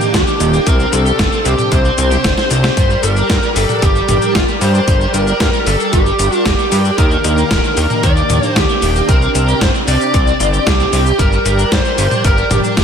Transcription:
Already playing: D#3 A#3 D4 G4
0.01 A#3, shaker
0.14 D#2 G3 G4, kick, snare, closed hi-hat, shaker
0.27 D#3, shaker
0.40 D#1 D#3, closed hi-hat, shaker
0.53 A#3, shaker
0.66 C2 C3 C4 G4 A#4, kick, closed hi-hat, shaker
0.80 C4, shaker
0.93 C2 C4 A4, closed hi-hat, shaker
1.06 G4, shaker
1.19 G1 D4, kick, snare, closed hi-hat, shaker
1.32 C4, shaker
1.45 C2 C4 G4, closed hi-hat, shaker
1.59 G4, mid tom, shaker
1.72 C2 C4 C5, kick, closed hi-hat, shaker
1.85 C4, shaker
1.98 C2 C4, closed hi-hat, shaker
2.11 G4, snare, shaker
2.24 G1 D4, kick, snare, closed hi-hat, shaker
2.38 C4, snare, shaker
2.51 C2 C4 C5, closed hi-hat, shaker
2.64 G4, snare, shaker
2.77 G1 G3 A#4 D5, kick, closed hi-hat, shaker
2.90 G3, shaker
3.03 G1 G3 A#4, closed hi-hat, shaker
3.16 D4, shaker
3.30 G2 A#3, kick, snare, closed hi-hat, shaker
3.43 G3, shaker
3.56 G1 G3 A4, open hi-hat, shaker
3.69 D4, mid tom, shaker
3.82 G1 G3 G4, kick, closed hi-hat, shaker
3.95 G3, shaker
4.09 G1 G3, closed hi-hat, mid tom, shaker
4.22 D4, shaker
4.35 G1 A#3 F4, kick, snare, closed hi-hat, shaker
4.48 G3, shaker
4.61 G2 G3 C5, open hi-hat, shaker
4.74 D4, shaker
4.88 G1 G3, kick, closed hi-hat, shaker
5.01 G3, shaker
5.14 G1 G3 A#4, closed hi-hat, shaker
5.27 D4, shaker
5.40 G2 A#3, kick, snare, closed hi-hat, shaker
5.53 G3, shaker
5.67 G1 G3 A4, open hi-hat, shaker
5.80 D4, shaker
5.93 G1 G3 G4, kick, closed hi-hat, shaker
6.06 G3, shaker
6.19 G1 G3, closed hi-hat, shaker
6.32 D4, shaker
6.46 G1 A#3 G4, kick, snare, closed hi-hat, shaker
6.59 G3, shaker
6.72 G2 G3, open hi-hat, shaker
6.85 D4, shaker
6.98 D#2 D#3 A#3 D4 A#4, kick, closed hi-hat, shaker
7.11 D#3, shaker
7.24 D#2 D#3, closed hi-hat, shaker
7.38 A#3, shaker
7.51 D#1 G3 A#4, kick, snare, closed hi-hat, shaker
7.64 D#3, shaker
7.77 D#2 D#3, open hi-hat, shaker
7.90 A#3, mid tom, shaker
8.03 D#2 D#3 D5, kick, closed hi-hat, shaker
8.17 D#3, shaker
8.30 D#2 D#3, closed hi-hat, mid tom, shaker
8.43 A#3 C5, shaker
8.56 D#2 G3 G4, kick, snare, closed hi-hat, shaker
8.69 D#3, shaker
8.82 D#1 D#3, open hi-hat, shaker
8.95 A#3, shaker
9.09 C2 C3 C4 G4 A#4, kick, closed hi-hat, shaker
9.22 C4, shaker
9.35 C2 C4, closed hi-hat, shaker
9.48 G4, shaker
9.61 G1 D4 C5, kick, snare, closed hi-hat, shaker
9.74 C4, shaker
9.88 C2 C4 D5, open hi-hat, shaker
10.01 G4, shaker
10.14 C2 C4, kick, closed hi-hat, shaker
10.27 C4, shaker
10.40 G1 C4, closed hi-hat, shaker
10.54 G4, shaker
10.66 C2 D4 G4, kick, snare, closed hi-hat, shaker
10.80 C4, shaker
10.93 C2 C4, open hi-hat, shaker
11.06 G4, shaker
11.19 G1 G3 A#4 D5, kick, closed hi-hat, shaker
11.32 G3, shaker
11.46 G1 G3, closed hi-hat, shaker
11.59 D4, shaker
11.72 G2 A#3 C5, kick, snare, closed hi-hat, shaker
11.85 G3, shaker
11.98 G1 G3, open hi-hat, shaker
12.11 D4, mid tom, shaker
12.24 G1 G3 A#4, kick, closed hi-hat, shaker
12.38 G3, shaker
12.51 G1 G3 G4, closed hi-hat, mid tom, shaker
12.64 D4, shaker
12.77 G1 A#3 G4, kick, snare, closed hi-hat, shaker

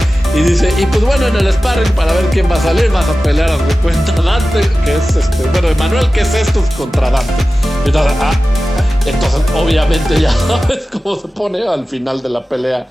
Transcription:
Already playing: C2 C3 G3 C4 E4 C5 E5
0.01 kick, clap, closed hi-hat
0.13 closed hi-hat
0.24 C2 G3 C4 E4 C5 D5, open hi-hat
0.36 closed hi-hat
0.47 kick, closed hi-hat
0.59 C2 G3 C4 E4 C5 G5, cross-stick, closed hi-hat
0.70 open hi-hat
0.82 C2 G3 C4 E4 C5 G5, closed hi-hat
0.94 kick, cross-stick, clap, closed hi-hat
1.05 C2 G3 C4 E4 C5 D5, closed hi-hat
1.17 open hi-hat
1.28 closed hi-hat
1.40 C2 G3 C4 E4 C5 E5, kick, closed hi-hat
1.51 clap, closed hi-hat
1.63 cross-stick, open hi-hat
1.74 C2 G3 C4 E4 C5 E5, closed hi-hat
1.86 kick, clap, closed hi-hat
1.98 open hi-hat
2.09 C2 G3 C4 E4 C5 D5, open hi-hat
2.21 closed hi-hat
2.32 kick, closed hi-hat
2.44 C2 G3 C4 E4 C5 G5, closed hi-hat
2.55 open hi-hat
2.67 C2 G3 C4 E4 C5 G5, cross-stick, closed hi-hat
2.78 kick, clap, closed hi-hat
2.90 C2 G3 C4 E4 C5 D5, closed hi-hat
3.01 open hi-hat
3.13 closed hi-hat
3.24 D2 D3 F3 A3 E4 F4 D5 E5, kick, closed hi-hat
3.36 clap, closed hi-hat
3.48 cross-stick, open hi-hat
3.59 D2 A3 E4 F4 D5 E5, closed hi-hat
3.71 kick, clap, closed hi-hat
3.82 closed hi-hat
3.94 D2 A3 E4 F4 D5 E5, open hi-hat
4.05 closed hi-hat
4.17 kick, closed hi-hat
4.28 D2 A3 E4 F4 D5 F5, cross-stick, closed hi-hat
4.40 open hi-hat
4.51 D2 A3 E4 F4 D5 F5, closed hi-hat
4.63 kick, cross-stick, clap, closed hi-hat
4.74 D2 A3 E4 F4 D5 E5, closed hi-hat
4.86 open hi-hat
4.98 closed hi-hat
5.09 D2 A3 E4 F4 D5 E5, kick, closed hi-hat
5.21 clap, closed hi-hat
5.32 cross-stick, open hi-hat
5.44 D2 A3 E4 F4 D5 E5, closed hi-hat
5.55 kick, clap, closed hi-hat
5.67 open hi-hat
5.78 D2 A3 E4 F4 D5 E5, open hi-hat
5.90 closed hi-hat
6.01 kick, closed hi-hat
6.13 D2 A3 E4 F4 D5 F5, closed hi-hat
6.25 open hi-hat
6.36 cross-stick, closed hi-hat
6.48 D2 A3 E4 F4 D5 E5, kick, clap, closed hi-hat
6.59 closed hi-hat
6.71 open hi-hat
6.82 closed hi-hat
6.93 F1 C3 F3 A3 C4 F4 A4 C5 F5, kick, closed hi-hat
7.05 clap, closed hi-hat
7.17 cross-stick, open hi-hat, ride
7.28 F1 F3 A3 C4 F4 A4 C5 F5, closed hi-hat
7.40 kick, clap, closed hi-hat
7.51 closed hi-hat
7.62 F1 F3 A3 C4 F4 A4 C5 D5, open hi-hat, ride
7.75 closed hi-hat
7.86 kick, closed hi-hat
7.97 F1 F3 A3 C4 F4 A4 C5 G5, cross-stick, closed hi-hat
8.09 open hi-hat, ride
8.20 F1 F3 A3 C4 F4 A4 C5 G5, closed hi-hat
8.32 kick, cross-stick, clap, closed hi-hat
8.44 F1 A3 C4 F4 C5 D5, closed hi-hat
8.55 F3 A3 C4 A4, open hi-hat, ride
8.67 closed hi-hat
8.78 F1 F3 A3 C4 F4 A4 C5 F5, kick, closed hi-hat
8.90 clap, closed hi-hat
9.01 cross-stick, open hi-hat, ride
9.12 F1 F3 A3 C4 F4 A4 C5 F5, closed hi-hat
9.24 kick, clap, closed hi-hat
9.36 open hi-hat
9.47 F1 F3 A3 C4 F4 A4 C5 D5, open hi-hat, ride
9.59 closed hi-hat
9.71 kick, closed hi-hat
9.82 F1 F3 A3 C4 F4 A4 C5 G5, closed hi-hat
9.94 open hi-hat, ride
10.05 F1 F3 A3 C4 F4 A4 C5 G5, cross-stick, closed hi-hat
10.17 kick, clap, closed hi-hat
10.28 F2 A3 C4 F4 C5 D5, closed hi-hat
10.39 F3 A3 C4 A4, open hi-hat, ride
10.52 closed hi-hat
10.62 G1 G2 B2 G3 A3 B3 D4 G4 A4 B4 G5, kick, closed hi-hat

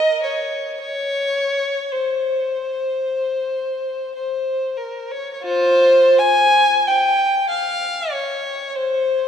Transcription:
Already playing: A#4 D#5
0.23 C#5
0.81 C#5
1.91 C5
4.15 C5
4.77 A#4
5.11 C#5
5.34 C#5
5.42 F4 C5
6.18 G#5
6.87 G5
7.49 F5
8.12 C#5
8.75 C5

